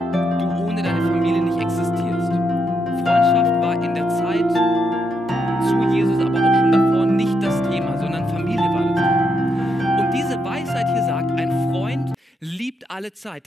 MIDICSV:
0, 0, Header, 1, 2, 480
1, 0, Start_track
1, 0, Key_signature, -1, "major"
1, 0, Tempo, 729927
1, 557, Time_signature, 3, 2, 24, 8
1, 1512, Tempo, 748130
1, 2952, Tempo, 726392
1, 5352, Tempo, 782269
1, 5832, Tempo, 849858
1, 6792, Tempo, 823045
1, 7659, End_track
2, 0, Start_track
2, 0, Title_t, "Harp"
2, 0, Program_c, 0, 46
2, 0, Note_on_c, 0, 41, 68
2, 0, Note_on_c, 0, 53, 50
2, 0, Note_on_c, 0, 60, 53
2, 0, Note_on_c, 0, 65, 56
2, 0, Note_on_c, 0, 69, 51
2, 0, Note_on_c, 0, 76, 88
2, 78, Note_off_c, 0, 53, 0
2, 84, Note_on_c, 0, 53, 54
2, 89, Note_on_c, 0, 74, 85
2, 196, Note_off_c, 0, 60, 0
2, 204, Note_on_c, 0, 60, 47
2, 256, Note_off_c, 0, 76, 0
2, 321, Note_off_c, 0, 53, 0
2, 329, Note_on_c, 0, 53, 51
2, 435, Note_off_c, 0, 60, 0
2, 443, Note_on_c, 0, 60, 51
2, 559, Note_on_c, 0, 33, 71
2, 562, Note_on_c, 0, 72, 92
2, 593, Note_off_c, 0, 41, 0
2, 670, Note_off_c, 0, 65, 0
2, 678, Note_on_c, 0, 65, 52
2, 790, Note_off_c, 0, 60, 0
2, 798, Note_on_c, 0, 60, 54
2, 900, Note_off_c, 0, 74, 0
2, 920, Note_off_c, 0, 53, 0
2, 928, Note_on_c, 0, 53, 53
2, 1035, Note_off_c, 0, 69, 0
2, 1043, Note_on_c, 0, 45, 47
2, 1045, Note_on_c, 0, 69, 72
2, 1158, Note_off_c, 0, 65, 0
2, 1165, Note_on_c, 0, 65, 54
2, 1270, Note_on_c, 0, 64, 47
2, 1386, Note_off_c, 0, 65, 0
2, 1394, Note_on_c, 0, 65, 58
2, 1474, Note_off_c, 0, 64, 0
2, 1506, Note_off_c, 0, 53, 0
2, 1514, Note_on_c, 0, 53, 62
2, 1628, Note_off_c, 0, 60, 0
2, 1635, Note_on_c, 0, 60, 49
2, 1743, Note_off_c, 0, 53, 0
2, 1751, Note_on_c, 0, 53, 49
2, 1864, Note_off_c, 0, 60, 0
2, 1871, Note_on_c, 0, 60, 56
2, 1996, Note_on_c, 0, 34, 75
2, 2001, Note_on_c, 0, 77, 104
2, 2018, Note_off_c, 0, 60, 0
2, 2024, Note_off_c, 0, 33, 0
2, 2024, Note_off_c, 0, 72, 0
2, 2025, Note_off_c, 0, 69, 0
2, 2026, Note_off_c, 0, 45, 0
2, 2118, Note_off_c, 0, 65, 0
2, 2126, Note_on_c, 0, 65, 53
2, 2248, Note_on_c, 0, 70, 61
2, 2362, Note_on_c, 0, 62, 60
2, 2483, Note_on_c, 0, 58, 50
2, 2592, Note_off_c, 0, 65, 0
2, 2600, Note_on_c, 0, 65, 58
2, 2721, Note_on_c, 0, 64, 52
2, 2820, Note_off_c, 0, 65, 0
2, 2828, Note_on_c, 0, 65, 57
2, 2919, Note_off_c, 0, 64, 0
2, 2947, Note_off_c, 0, 58, 0
2, 2952, Note_on_c, 0, 58, 60
2, 2957, Note_on_c, 0, 81, 117
2, 3078, Note_off_c, 0, 62, 0
2, 3086, Note_on_c, 0, 62, 51
2, 3191, Note_off_c, 0, 58, 0
2, 3199, Note_on_c, 0, 58, 57
2, 3316, Note_off_c, 0, 62, 0
2, 3324, Note_on_c, 0, 62, 58
2, 3442, Note_on_c, 0, 36, 81
2, 3445, Note_on_c, 0, 82, 96
2, 3450, Note_off_c, 0, 65, 0
2, 3451, Note_off_c, 0, 34, 0
2, 3452, Note_off_c, 0, 53, 0
2, 3452, Note_off_c, 0, 77, 0
2, 3458, Note_off_c, 0, 62, 0
2, 3569, Note_on_c, 0, 64, 61
2, 3690, Note_on_c, 0, 67, 64
2, 3770, Note_off_c, 0, 81, 0
2, 3795, Note_on_c, 0, 60, 58
2, 3920, Note_on_c, 0, 55, 54
2, 4031, Note_off_c, 0, 64, 0
2, 4039, Note_on_c, 0, 64, 59
2, 4150, Note_on_c, 0, 79, 98
2, 4156, Note_on_c, 0, 62, 48
2, 4259, Note_off_c, 0, 64, 0
2, 4267, Note_on_c, 0, 64, 60
2, 4357, Note_off_c, 0, 62, 0
2, 4384, Note_off_c, 0, 55, 0
2, 4390, Note_on_c, 0, 55, 65
2, 4393, Note_on_c, 0, 76, 99
2, 4513, Note_off_c, 0, 60, 0
2, 4521, Note_on_c, 0, 60, 50
2, 4624, Note_off_c, 0, 55, 0
2, 4632, Note_on_c, 0, 55, 52
2, 4741, Note_off_c, 0, 60, 0
2, 4749, Note_on_c, 0, 60, 56
2, 4804, Note_off_c, 0, 70, 0
2, 4873, Note_on_c, 0, 38, 70
2, 4875, Note_on_c, 0, 74, 95
2, 4889, Note_off_c, 0, 60, 0
2, 4889, Note_off_c, 0, 64, 0
2, 4890, Note_off_c, 0, 79, 0
2, 4891, Note_off_c, 0, 55, 0
2, 4891, Note_off_c, 0, 76, 0
2, 4893, Note_off_c, 0, 58, 0
2, 4894, Note_off_c, 0, 36, 0
2, 4896, Note_off_c, 0, 82, 0
2, 4898, Note_off_c, 0, 67, 0
2, 5000, Note_on_c, 0, 65, 51
2, 5112, Note_on_c, 0, 57, 58
2, 5238, Note_on_c, 0, 53, 49
2, 5357, Note_on_c, 0, 45, 52
2, 5473, Note_off_c, 0, 65, 0
2, 5480, Note_on_c, 0, 65, 53
2, 5597, Note_on_c, 0, 64, 40
2, 5600, Note_on_c, 0, 81, 87
2, 5711, Note_off_c, 0, 65, 0
2, 5718, Note_on_c, 0, 65, 51
2, 5801, Note_off_c, 0, 64, 0
2, 5837, Note_on_c, 0, 36, 69
2, 5837, Note_on_c, 0, 79, 84
2, 5852, Note_off_c, 0, 57, 0
2, 5852, Note_off_c, 0, 74, 0
2, 5853, Note_off_c, 0, 38, 0
2, 5853, Note_off_c, 0, 45, 0
2, 5854, Note_off_c, 0, 53, 0
2, 5855, Note_off_c, 0, 65, 0
2, 5856, Note_off_c, 0, 81, 0
2, 5961, Note_on_c, 0, 64, 42
2, 6068, Note_on_c, 0, 60, 44
2, 6184, Note_on_c, 0, 58, 46
2, 6298, Note_off_c, 0, 79, 0
2, 6302, Note_on_c, 0, 41, 55
2, 6307, Note_on_c, 0, 79, 81
2, 6327, Note_off_c, 0, 58, 0
2, 6330, Note_off_c, 0, 36, 0
2, 6334, Note_off_c, 0, 64, 0
2, 6428, Note_on_c, 0, 65, 40
2, 6555, Note_off_c, 0, 60, 0
2, 6562, Note_on_c, 0, 60, 41
2, 6681, Note_on_c, 0, 57, 43
2, 6802, Note_on_c, 0, 48, 41
2, 6803, Note_on_c, 0, 77, 53
2, 6914, Note_off_c, 0, 65, 0
2, 6921, Note_on_c, 0, 65, 43
2, 7040, Note_on_c, 0, 64, 36
2, 7156, Note_off_c, 0, 65, 0
2, 7163, Note_on_c, 0, 65, 40
2, 7240, Note_off_c, 0, 64, 0
2, 7274, Note_off_c, 0, 48, 0
2, 7281, Note_on_c, 0, 48, 43
2, 7387, Note_off_c, 0, 57, 0
2, 7394, Note_on_c, 0, 57, 36
2, 7503, Note_off_c, 0, 48, 0
2, 7510, Note_on_c, 0, 48, 35
2, 7633, Note_off_c, 0, 57, 0
2, 7640, Note_on_c, 0, 57, 36
2, 7659, Note_off_c, 0, 41, 0
2, 7659, Note_off_c, 0, 48, 0
2, 7659, Note_off_c, 0, 57, 0
2, 7659, Note_off_c, 0, 60, 0
2, 7659, Note_off_c, 0, 65, 0
2, 7659, Note_off_c, 0, 77, 0
2, 7659, Note_off_c, 0, 79, 0
2, 7659, End_track
0, 0, End_of_file